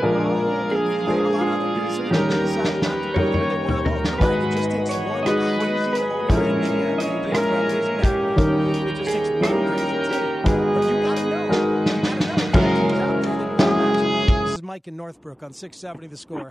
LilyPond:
<<
  \new Staff \with { instrumentName = "Electric slide guitar" } { \time 6/8 \key gis \minor \tempo 4. = 58 ais'4 gis'4 eis'8 eis'8 | g'4. cis''4 ais'8 | b'4 cis''8 dis''4 b'8 | cis''4 dis''8 ais'4 g'8~ |
g'4 gis'8 ais'4 g'8 | gis'2 r4 | r2. | }
  \new Staff \with { instrumentName = "Horn section" } { \time 6/8 \key gis \minor << { ais'4 gis'2 | ais'4 b'8 cis''4 ais'8 | b'8 r8 cis''8 b'4 gis'8 | ais'4 cis''8 ais'4 g'8~ |
g'4 r8 ais'4. | gis'2 r4 | ais'8 ais'8 gis'8 gis'4. | } \\ { <d' eis'>4 <d' eis'>2 | <cis' g'>4. <g' ais'>4. | <dis' fis'>4. <dis' fis'>4. | <cis' e'>4. <cis' e'>4 <ais cis'>8~ |
<ais cis'>4 r8 <cis' g'>4. | <b dis'>2 r4 | <cis' e'>4. <cis' e'>4. | } >> }
  \new Staff \with { instrumentName = "Upright piano" } { \time 6/8 \key gis \minor <gis d' eis' ais'>4. <gis d' eis' bis'>4. | <g cis' dis' ais'>4. <g cis' dis' ais'>4. | <gis dis' fis' b'>4. <gis dis' fis' gis'>4. | <gis cis' e' a' ais'>4. <gis cis' e' ais'>4. |
<g cis' dis' ais'>4. <g cis' dis' e' g'>4. | <gis dis' fis' b'>4. <gis dis' fis' ais'>4. | <gis cis' e' fis' ais'>4. <gis cis' e' fis' gis'>4. | }
  \new Staff \with { instrumentName = "Upright piano" } { \clef bass \time 6/8 \key gis \minor <ais,, ais,>2. | <dis, dis>2. | <gis,, gis,>2. | <ais,, ais,>2. |
<dis, dis>2. | <gis,, gis,>2. | <fis,, fis,>2. | }
  \new Staff \with { instrumentName = "Tonewheel organ" } { \time 6/8 \key gis \minor << { gis'2. | g'2. | gis2.~ | gis2. |
g''2. | fis'2. | r2. | } \\ { d'2. | cis'2. | dis'2. | cis'2.~ |
cis'2. | b2. | r2. | } >> }
  \new Staff \with { instrumentName = "Tonewheel organ" } { \clef bass \time 6/8 \key gis \minor << { ais2.~ | ais2. | b2. | ais2. |
ais2. | gis2. | r2. | } \\ { eis2. | dis2. | fis2. | e2. |
dis2.~ | dis2. | r2. | } >> }
  \new DrumStaff \with { instrumentName = "Drums" } \drummode { \time 6/8 r4. r4. | sn16 sn8 sn16 sn8 toml16 toml8 tomfh16 tomfh16 sn16 | <hh bd>8 hh8 hh8 <hh ss>8 hh8 hh8 | <hh bd>8 hh8 hh8 <hh ss>8 hh8 <hh bd>8 |
<hh bd>8 hh8 hh8 <hh ss>8 hh8 hh8 | <hh bd>8 hh8 hh8 sn8 sn16 sn16 sn16 sn16 | <cymc bd>8 cymr8 cymr8 <cymr sn>8 cymr8 <bd cymr>8 | }
>>